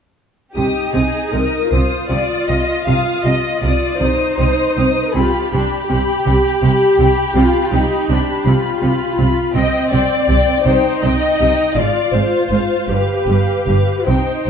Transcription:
0.55 0.64 C2 soft
0.55 0.64 C3 soft
0.55 1.68 D#4 soft
0.55 0.91 G4 soft
0.55 0.94 D#6 soft
0.94 1.03 C2 soft
0.94 1.02 C3 soft
0.94 1.33 G#4 soft
0.94 1.31 D#6 soft
1.32 1.41 C2 soft
1.32 1.41 C3 soft
1.32 1.72 A#4 soft
1.32 1.71 D#6 soft
1.71 1.80 C2 soft
1.71 1.80 C3 soft
1.71 4.00 F4 soft
1.71 2.10 C5 soft
1.71 2.10 D#6 soft
2.09 2.18 C2 soft
2.09 2.18 C3 soft
2.09 2.47 D5 soft
2.09 2.48 D#6 soft
2.48 2.57 C2 soft
2.48 2.56 C3 soft
2.48 2.87 D#5 soft
2.48 2.87 D#6 soft
2.86 2.94 C2 soft
2.86 2.94 C3 soft
2.86 3.24 F5 soft
2.86 3.25 D#6 soft
3.24 3.33 C2 soft
3.24 3.32 C3 soft
3.24 3.62 D#5 soft
3.24 3.62 D#6 soft
3.61 3.70 C2 soft
3.61 3.70 C3 soft
3.61 3.99 D5 soft
3.61 3.99 D#6 soft
3.99 4.09 C2 soft
3.99 4.08 C3 soft
3.99 5.15 D#4 soft
3.99 5.15 C5 medium
3.99 4.37 D#6 soft
4.38 4.47 C2 soft
4.38 4.46 C3 soft
4.38 4.75 D#6 soft
4.76 4.85 C2 soft
4.76 4.84 C3 soft
4.76 5.14 D#6 soft
5.14 5.24 C2 soft
5.14 5.22 C3 soft
5.14 5.52 F4 soft
5.14 9.19 G4 medium
5.14 5.51 B5 soft
5.53 5.61 C2 soft
5.53 5.61 C3 soft
5.53 5.89 D4 soft
5.53 5.87 B5 soft
5.89 5.98 C2 soft
5.89 5.97 C3 soft
5.89 7.33 G4 soft
5.89 6.25 B5 soft
6.26 6.34 C2 soft
6.26 6.34 C3 soft
6.26 6.61 B5 soft
6.63 6.71 C2 soft
6.63 6.71 C3 soft
6.63 6.99 B5 soft
6.99 7.07 C2 soft
6.99 7.07 C3 soft
6.99 7.35 B5 soft
7.35 7.43 C2 soft
7.35 7.43 C3 soft
7.35 7.72 F4 soft
7.35 7.72 B5 soft
7.72 7.80 C2 soft
7.72 7.80 C3 soft
7.72 8.09 D#4 soft
7.72 8.07 B5 soft
8.09 8.17 C2 soft
8.09 8.17 C3 soft
8.09 8.46 D4 soft
8.09 8.44 B5 soft
8.45 8.53 C2 soft
8.45 8.53 C3 soft
8.45 9.55 F4 soft
8.45 8.80 B5 soft
8.81 8.90 C2 soft
8.81 8.90 C3 soft
8.81 9.17 B5 soft
9.18 9.26 C2 soft
9.18 9.26 C3 soft
9.18 9.54 B5 soft
9.54 9.63 C2 soft
9.54 9.62 C3 soft
9.54 10.65 C4 soft
9.54 9.89 D#5 medium
9.54 9.89 G5 soft
9.91 10.00 C2 soft
9.91 9.99 C3 soft
9.91 10.66 D5 medium
9.91 10.26 G5 soft
10.27 10.36 C2 soft
10.27 10.36 C3 soft
10.27 10.64 G5 soft
10.65 10.73 C2 soft
10.65 10.74 C3 soft
10.65 11.74 D#4 soft
10.65 11.03 C5 soft
10.65 11.00 G5 soft
11.01 11.11 C2 soft
11.01 11.11 C3 soft
11.01 11.76 D#5 medium
11.01 11.37 G5 soft
11.39 11.48 C2 soft
11.39 11.48 C3 soft
11.39 11.75 G5 soft
11.75 11.83 G#1 soft
11.75 11.84 G#2 soft
11.75 12.89 F4 soft
11.75 12.13 D5 soft
11.75 12.12 F5 soft
12.13 12.21 G#1 soft
12.13 12.21 G#2 soft
12.13 12.89 C5 soft
12.13 12.50 F5 soft
12.50 12.58 G#1 soft
12.50 12.59 G#2 soft
12.50 12.88 F5 soft
12.88 12.96 G1 soft
12.88 12.97 G2 soft
12.88 14.07 G4 soft
12.88 13.65 B4 soft
12.88 13.27 F5 soft
13.27 13.35 G1 soft
13.27 13.36 G2 soft
13.27 13.66 F5 soft
13.66 13.74 G1 soft
13.66 13.76 G2 soft
13.66 14.06 B4 soft
13.66 14.06 F5 soft
14.06 14.15 C2 soft
14.06 14.16 C3 soft
14.06 14.49 D#4 soft
14.06 14.49 C5 soft
14.06 14.45 G5 soft

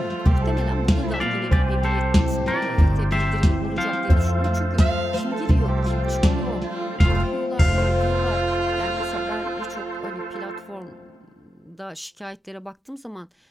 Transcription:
0.00 0.88 F2 medium
0.00 1.48 F3 medium
0.00 1.48 A3 medium
0.00 0.58 C4 medium
0.00 0.23 F4 medium
0.00 0.28 F4 medium
0.00 1.48 F4 medium
0.00 0.23 A4 medium
0.00 1.48 A4 medium
0.00 1.49 C5 medium
0.00 1.49 F5 medium
0.10 snare soft
0.25 1.21 C2 medium
0.25 1.20 C3 medium
0.25 0.43 G4 medium
0.25 kick loud
0.25 snare soft
0.42 0.88 A4 medium
0.57 1.83 C4 medium
0.57 snare soft
0.88 1.20 A2 medium
0.88 1.19 F4 medium
0.88 kick medium
0.88 snare loud
0.88 hi-hat pedal medium
1.14 1.21 E5 medium
1.20 1.52 A#2 medium
1.20 1.50 D5 medium
1.20 1.50 F5 medium
1.20 snare soft
1.51 2.48 C2 medium
1.51 2.15 C3 medium
1.51 4.06 C4 medium
1.51 1.61 G4 medium
1.51 4.07 G4 medium
1.51 4.07 C5 medium
1.51 1.61 D5 medium
1.51 1.72 G#5 medium
1.51 kick loud
1.51 snare soft
1.72 4.08 G5 medium
1.83 2.47 C4 medium
1.83 2.43 A4 medium
1.83 2.47 C5 medium
1.83 snare soft
2.14 3.43 E3 medium
2.14 3.11 G4 medium
2.14 kick medium
2.14 snare loud
2.14 hi-hat pedal medium
2.46 4.44 C4 medium
2.46 3.08 A#4 medium
2.46 3.12 D5 medium
2.46 snare soft
2.62 snare soft
2.78 3.78 G1 medium
2.78 4.06 G2 medium
2.78 kick loud
2.78 snare soft
3.11 4.07 G4 medium
3.11 3.73 C5 medium
3.11 3.77 E5 medium
3.11 snare soft
3.43 4.07 E3 medium
3.43 kick medium
3.43 snare loud
3.43 hi-hat pedal medium
3.76 6.20 C5 medium
3.76 6.20 F5 medium
3.76 snare soft
3.93 snare soft
4.09 5.16 F2 medium
4.09 6.99 F2 medium
4.09 6.96 F4 medium
4.09 6.96 A4 medium
4.09 6.96 C5 medium
4.09 6.97 C5 medium
4.09 4.34 E5 medium
4.09 kick loud
4.09 snare soft
4.34 6.97 F5 medium
4.44 5.14 A3 medium
4.44 snare soft
4.78 6.22 F3 medium
4.78 6.95 A4 medium
4.78 5.15 F5 loud
4.78 kick medium
4.78 snare loud
4.78 hi-hat pedal medium
5.13 6.96 A3 medium
5.13 5.33 C5 medium
5.13 snare soft
5.32 5.51 A4 medium
5.49 6.64 C2 medium
5.49 6.23 C3 medium
5.49 5.69 C5 medium
5.49 kick loud
5.49 snare soft
5.68 5.88 G4 medium
5.86 7.14 C4 medium
5.86 6.03 F4 medium
5.86 snare soft
6.05 6.26 G4 medium
6.23 6.95 F3 medium
6.23 6.60 D4 medium
6.23 kick medium
6.23 snare loud
6.23 hi-hat pedal medium
6.62 6.99 F4 medium
6.62 snare soft
7.00 7.22 F1 medium
7.00 7.59 F2 medium
7.00 7.22 F4 medium
7.00 7.23 F4 medium
7.00 7.23 A4 medium
7.00 7.22 C5 medium
7.00 7.22 F5 medium
7.00 kick medium
7.00 snare medium
7.05 7.64 F3 medium
7.10 7.69 A3 medium
7.15 7.74 C4 medium
7.20 7.79 A4 medium
7.59 10.58 F1 medium
7.59 11.10 F2 medium
7.59 10.59 F4 medium
7.59 10.59 F4 loud
7.59 10.59 A4 medium
7.59 10.58 C5 medium
7.59 10.58 F5 medium
7.59 kick loud
7.59 crash medium
7.64 11.14 F3 medium
7.69 11.19 A3 medium
7.74 11.24 C4 medium
7.74 10.78 C5 medium
7.79 11.29 A4 medium
7.79 10.79 F5 medium

